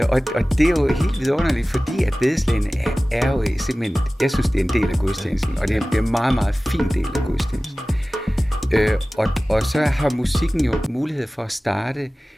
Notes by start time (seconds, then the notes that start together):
0.02 kick, shaker
0.16 shaker
0.27 cross-stick, closed hi-hat, percussion blips
0.40 F1
0.51 kick, shaker
0.65 percussion blips, shaker
0.76 C2, closed hi-hat
0.89 D#1, cross-stick, percussion blips
1.00 kick, percussion blips, shaker
1.14 claves, shaker
1.25 closed hi-hat
1.39 F1, percussion blips
1.50 finger snap, kick, shaker
1.63 D#1, shaker
1.74 C2, closed hi-hat, percussion blips
1.88 percussion blips, shaker
1.99 kick, shaker
2.12 percussion blips, shaker
2.23 closed hi-hat
2.37 F1
2.48 kick, claves, percussion blips, shaker
2.61 shaker
2.72 C2, closed hi-hat
2.86 D#1, cross-stick, percussion blips
2.97 kick, shaker
3.11 shaker
3.22 C2, cross-stick, closed hi-hat, percussion blips
3.35 F1
3.46 finger snap, kick, shaker
3.60 F1, percussion blips, shaker
3.71 closed hi-hat
3.84 claves, shaker
3.95 kick, percussion blips, shaker
4.09 shaker
4.20 cross-stick, closed hi-hat
4.34 F1, percussion blips
4.45 kick, shaker
4.58 shaker
4.69 C2, closed hi-hat, percussion blips
4.83 D#1, cross-stick, percussion blips
4.94 kick, shaker
5.07 percussion blips, shaker
5.18 closed hi-hat, claves
5.32 F1
5.43 finger snap, kick, percussion blips, shaker
5.57 D#1, shaker
5.68 C2, closed hi-hat
5.81 percussion blips, shaker
5.92 kick, percussion blips, shaker
6.06 shaker
6.17 closed hi-hat
6.30 F1, claves, percussion blips
6.41 kick, shaker
6.55 shaker
6.66 C2, closed hi-hat, percussion blips
6.79 D#1, cross-stick, percussion blips
6.91 kick, shaker
7.04 percussion blips, shaker
7.15 C2, cross-stick, closed hi-hat, percussion blips
7.29 F1
7.40 finger snap, kick, percussion blips, shaker
7.53 F1, shaker
7.64 closed hi-hat, claves
7.78 percussion blips, shaker
7.89 kick, shaker
8.03 shaker
8.13 cross-stick, closed hi-hat, percussion blips
8.27 F1
8.38 kick, shaker
8.52 percussion blips, shaker
8.63 C2, closed hi-hat
8.76 D#1, cross-stick, percussion blips
8.87 kick, percussion blips, shaker
9.01 claves, shaker
9.12 closed hi-hat
9.25 F1, percussion blips
9.36 finger snap, kick, shaker
9.50 D#1, shaker
9.61 C2, closed hi-hat, percussion blips
9.75 percussion blips, shaker
9.86 kick, shaker
9.99 percussion blips, shaker
10.10 closed hi-hat
10.24 F1
10.35 kick, claves, percussion blips, shaker
10.48 shaker
10.59 C2, closed hi-hat
10.73 D#1, cross-stick, percussion blips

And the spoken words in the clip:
Øh, og, og det er jo helt vidunderligt, fordi at bedeslagene er, er jo simpelthen, jeg synes, det er en del af gudstjenesten, ja. og det er, det er en meget, meget fin del af gudstjenesten. Mm. Øh, og, og så har musikken jo mulighed for at starte